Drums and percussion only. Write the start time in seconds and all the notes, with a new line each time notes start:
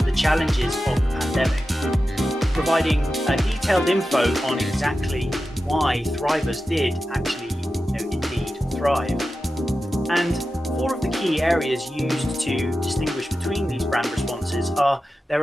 0.00 kick, closed hi-hat, shaker
0.14 shaker
0.24 kick, open hi-hat, shaker
0.37 closed hi-hat, shaker
0.48 kick, snare, shaker
0.61 finger snap, shaker
0.72 open hi-hat, shaker
0.86 shaker
0.97 kick, closed hi-hat, shaker
1.10 shaker
1.21 open hi-hat, shaker
1.34 closed hi-hat, shaker
1.45 kick, snare, closed hi-hat, shaker
1.58 finger snap, closed hi-hat
1.69 open hi-hat, shaker
1.82 closed hi-hat, shaker
1.93 kick, closed hi-hat, shaker
2.07 shaker
2.18 open hi-hat, shaker
2.31 closed hi-hat, shaker
2.42 kick, snare, shaker
2.55 finger snap, shaker
2.66 open hi-hat, shaker
2.80 shaker
2.90 kick, closed hi-hat, shaker
3.04 shaker
3.14 open hi-hat, shaker
3.27 closed hi-hat, shaker
3.38 kick, snare, closed hi-hat, shaker
3.52 finger snap, closed hi-hat
3.63 open hi-hat, shaker
3.76 closed hi-hat, shaker
3.87 closed hi-hat, shaker
4.01 shaker
4.11 open hi-hat, shaker
4.24 open hi-hat, shaker
4.36 snare, shaker
4.49 finger snap, shaker
4.60 open hi-hat, shaker
4.73 shaker
4.84 closed hi-hat, shaker
4.98 shaker
5.08 closed hi-hat, shaker
5.21 closed hi-hat, shaker
5.33 snare, closed hi-hat, shaker
5.46 closed hi-hat
5.57 closed hi-hat, shaker
5.70 closed hi-hat, shaker
5.81 closed hi-hat, shaker
5.94 shaker
6.05 closed hi-hat, shaker
6.18 closed hi-hat, shaker
6.29 snare, shaker
6.43 shaker
6.53 closed hi-hat, shaker
6.67 shaker
6.77 closed hi-hat, shaker
6.91 shaker
7.01 closed hi-hat, shaker
7.15 closed hi-hat, shaker
7.26 snare, closed hi-hat, shaker
7.39 closed hi-hat
7.50 closed hi-hat, shaker
7.63 closed hi-hat, shaker
7.74 closed hi-hat, shaker
7.88 shaker
7.99 closed hi-hat, shaker
8.12 closed hi-hat, shaker
8.23 snare, shaker
8.37 shaker
8.47 closed hi-hat, shaker
8.61 shaker
8.71 closed hi-hat, shaker
8.85 shaker
8.95 closed hi-hat, shaker
9.09 closed hi-hat, shaker
9.20 snare, closed hi-hat, shaker
9.33 closed hi-hat
9.44 closed hi-hat, shaker
9.57 closed hi-hat, shaker
9.68 closed hi-hat, shaker
9.82 shaker
9.92 closed hi-hat, shaker
10.05 closed hi-hat, shaker
10.17 snare, shaker
10.30 shaker
10.40 closed hi-hat, shaker
10.54 shaker
10.65 closed hi-hat, shaker
10.78 shaker
10.89 closed hi-hat, shaker
11.02 closed hi-hat, shaker
11.13 snare, closed hi-hat, shaker
11.26 snare, closed hi-hat, shaker
11.37 closed hi-hat, shaker
11.51 closed hi-hat, shaker
11.61 closed hi-hat, shaker
11.75 shaker
11.86 closed hi-hat, shaker
11.99 closed hi-hat, shaker
12.10 snare, shaker
12.24 shaker
12.34 closed hi-hat, shaker
12.48 shaker
12.59 closed hi-hat, shaker
12.72 shaker
12.83 closed hi-hat, shaker
12.96 closed hi-hat, shaker
13.07 snare, closed hi-hat, shaker
13.20 closed hi-hat
13.31 closed hi-hat, shaker
13.44 closed hi-hat, shaker
13.55 closed hi-hat, shaker
13.69 shaker
13.79 closed hi-hat, shaker
13.93 closed hi-hat, shaker
14.04 snare, shaker
14.17 shaker
14.28 closed hi-hat, shaker
14.42 shaker
14.52 closed hi-hat, shaker
14.66 shaker
14.76 closed hi-hat, shaker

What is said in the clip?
the challenges of the pandemic, providing uh, detailed info on exactly why thrivers did actually, you know, indeed thrive. And four of the key areas used to distinguish between these brand responses are their